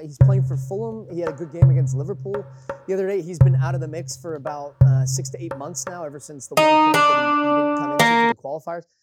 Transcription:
0.21 darbuka dum
0.92 darbuka ka
1.10 darbuka ka
1.27 darbuka tek
1.62 darbuka dum
2.34 darbuka tek
2.69 darbuka tek
3.41 darbuka dum
4.11 darbuka ka
4.29 darbuka ka
4.47 darbuka tek
4.81 darbuka dum
5.16 darbuka ka
5.51 darbuka tek
5.87 darbuka tek
6.57 D#4
6.94 D4
7.99 A#3

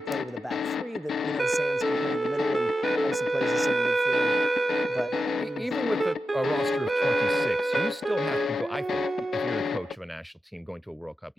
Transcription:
0.07 C#4 D#4 A4
0.22 muted overdriven electric guitar stroke
0.37 muted overdriven electric guitar stroke
0.51 C#4 D#4 A4
0.66 C#4 D#4 A4
0.80 muted overdriven electric guitar stroke
0.95 muted overdriven electric guitar stroke
1.09 C#4 D#4 A4
1.24 C#4 D#4 A4
1.38 B4, muted overdriven electric guitar stroke
1.53 muted overdriven electric guitar stroke
1.81 C#4 D#4 A4
1.95 C#4 D#4 A4
2.25 muted overdriven electric guitar stroke
2.39 C#4 D#4 A4
2.54 A4, muted overdriven electric guitar stroke
2.69 muted overdriven electric guitar stroke
2.83 C#4 D#4 A4 B4
2.97 C#4 D#4 A4
3.12 B4, muted overdriven electric guitar stroke
3.26 muted overdriven electric guitar stroke
3.41 C#4 D#4 A4
3.56 C#4 D#4 A4
3.71 muted overdriven electric guitar stroke
3.85 muted overdriven electric guitar stroke
4.13 C#4 D#4 A4
4.28 C#4 D#4 A4
4.56 muted overdriven electric guitar stroke
4.69 C#4 D#4 A4
4.84 muted overdriven electric guitar stroke
4.99 muted overdriven electric guitar stroke
5.13 C#4 D#4 A4
5.27 C#4 D#4 A4
5.42 muted overdriven electric guitar stroke
5.56 muted overdriven electric guitar stroke
5.71 C#4 D#4 A4
5.86 C#4 D#4 A4
6.00 A4, muted overdriven electric guitar stroke
6.16 muted overdriven electric guitar stroke
6.29 G#4
6.44 C#4 D#4 A4
6.58 D4 G#4 C#5
6.87 B4, muted overdriven electric guitar stroke
7.02 D4 G#4 C#5
7.16 D4 G#4 C#5
7.45 muted overdriven electric guitar stroke
7.59 muted overdriven electric guitar stroke
7.74 D4 G#4 B4 C#5
8.02 G#4, muted overdriven electric guitar stroke
8.17 D4 G#4 C#5
8.31 D4 G#4 C#5
8.60 F#4, muted overdriven electric guitar stroke
8.75 muted overdriven electric guitar stroke
8.89 D4 G#4 C#5
9.18 muted overdriven electric guitar stroke
9.33 D4 G#4 C#5
9.47 D4 G#4 C#5
9.76 muted overdriven electric guitar stroke
9.91 muted overdriven electric guitar stroke

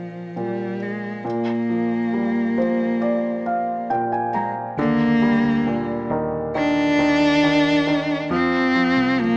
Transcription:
Already playing: A#2 F3
0.36 A#2 G3
0.83 G#3
1.25 A#2 A#3
1.69 F3
2.13 G3
2.58 F3 C5
3.02 D5
3.46 F5
3.90 A#2 G5
4.12 G#5
4.34 G#3 A#5
4.77 D#2 D3 A#3
5.22 G3
5.44 D2
5.67 A#2
6.10 D#2 D#3
6.55 D#3 D4
6.98 D#2 D#3
7.43 D#3
7.87 D#3
8.30 F2 F3 C4
8.75 F3
8.96 C2
9.20 F3 A#3

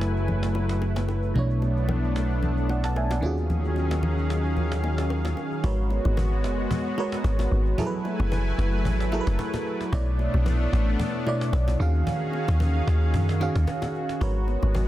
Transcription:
Already playing: F#1 F#3 A3 E4 G#4 A4 B4 G#5
0.01 cajon slap
0.16 cajon slap
0.28 cajon slap, low conga
0.43 cajon slap
0.55 cajon slap, low bongo
0.69 cajon slap
0.82 cajon slap, high bongo
0.96 cajon slap, low bongo
1.09 cajon slap, high bongo
1.23 cajon slap
1.34 B1 B2 A3 B3 D4 E4, cajon slap, low conga
1.39 C#5
1.50 cajon slap
1.62 cajon slap, low bongo
1.77 cajon slap
1.89 cajon slap, high bongo, low conga
2.03 cajon slap
2.16 cajon slap
2.31 cajon slap
2.42 cajon slap, low conga
2.57 cajon slap
2.69 D5 F#5, cajon slap, low bongo
2.84 F#5 A5, cajon slap
2.96 E5 G#5, cajon slap, high bongo
3.11 D5 F#5, cajon slap, low bongo
3.21 D#2 D#3 F#3 C#4 F4 F#4 G#4 F5, cajon slap, high bongo
3.26 G#4
3.37 cajon slap
3.50 cajon slap, low conga
3.64 cajon slap
3.76 cajon slap, low bongo
3.91 cajon slap, low bongo
4.03 high bongo, low conga
4.18 cajon slap
4.30 cajon slap
4.45 cajon slap
4.57 cajon slap, low conga
4.72 cajon slap
4.84 cajon slap, low bongo
4.98 cajon slap, high bongo
5.10 cajon slap, high bongo
5.25 cajon slap, low bongo
5.37 cajon slap, high bongo
5.51 cajon slap
5.64 G#1 G#3 B3 F#4 A#4 B4 C#5, cajon bass, low conga
5.78 cajon slap
5.91 cajon slap, low bongo
6.05 G#1, cajon slap, low bongo
6.17 cajon bass, high bongo, low conga
6.32 cajon slap
6.44 F#1, cajon slap
6.59 cajon slap
6.71 cajon bass, low conga
6.85 cajon slap
6.98 G#3 F#4 A#4 B4 C#5, cajon slap, low bongo
7.12 cajon slap
7.24 G#1, cajon bass, cajon slap, high bongo
7.39 cajon bass, cajon slap, low bongo
7.52 G#1, cajon slap
7.66 cajon slap
7.78 F#3 A3 E4 G#4 A4 A#4 B4 G#5, cajon bass, low conga
7.87 B4
7.93 cajon slap
8.05 cajon slap, low bongo
8.20 F#1, cajon slap, low bongo
8.32 cajon bass, high bongo, low conga
8.47 cajon slap
8.58 F#1, cajon slap
8.74 cajon slap
8.85 G#1, cajon bass, low conga
9.00 cajon slap
9.12 F#3 E4 G#4 A4 A#4, cajon slap, low bongo
9.21 B4
9.27 F#1, cajon slap
9.39 cajon bass, cajon slap, high bongo
9.54 cajon bass, cajon slap, low bongo
9.66 cajon slap
9.81 cajon slap
9.92 B1 B2 A3 B3 D4 E4 C#5 D5, cajon bass, low conga
10.07 cajon slap
10.19 cajon slap, low bongo
10.34 B1, cajon slap, low bongo
10.46 cajon bass, high bongo, low conga
10.61 cajon slap
10.73 A1, cajon slap
10.88 cajon slap
10.99 cajon bass, low conga
11.14 cajon slap
11.26 B2 A3 E4 C#5 D5, cajon slap, low bongo
11.41 cajon slap
11.53 B1, cajon bass, cajon slap, high bongo
11.68 cajon bass, cajon slap, low bongo
11.79 D#2 D#3 C#4 F#4 G#4 F5
11.94 cajon slap
12.07 cajon bass, low conga
12.22 cajon slap
12.33 cajon slap, low bongo
12.48 D#2, cajon slap, low bongo
12.60 cajon bass, high bongo, low conga
12.75 cajon slap
12.87 D#2, cajon slap
13.03 cajon slap
13.14 F#2, cajon bass, low conga
13.29 cajon slap
13.40 D#3 C#4 F#4 G#4 F5, cajon slap, low bongo
13.55 D#2, cajon slap
13.67 cajon bass, cajon slap, high bongo
13.82 cajon bass, cajon slap, low bongo
13.95 cajon slap
14.09 cajon slap
14.21 G#1 G#3 B3 F#4 A#4 B4 C#5, cajon bass, low conga
14.36 cajon slap
14.48 cajon slap, low bongo
14.63 G#1, cajon slap, low bongo
14.75 cajon bass, high bongo, low conga

